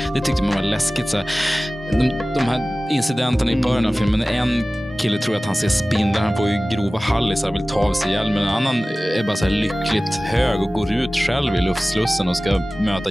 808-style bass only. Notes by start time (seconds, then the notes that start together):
0.05 D#1
0.33 D#1
1.93 D#1
3.33 A#1
4.07 A#1
5.68 F2
7.08 D#1
7.55 D#1
7.82 D#1
8.49 A#2
9.43 D#1
9.90 G2
10.17 D#1
10.36 F1
10.83 F1
11.30 C2
11.57 F1
12.51 F1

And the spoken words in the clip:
Det tyckte man var läskigt. Så här. De, de här incidenterna i början av Mm. filmen. En kille tror att han ser spindlar, han får ju grova hallisar och vill ta av sig hjälmen. En annan är bara så här lyckligt hög och går ut själv i luftslussen och ska möta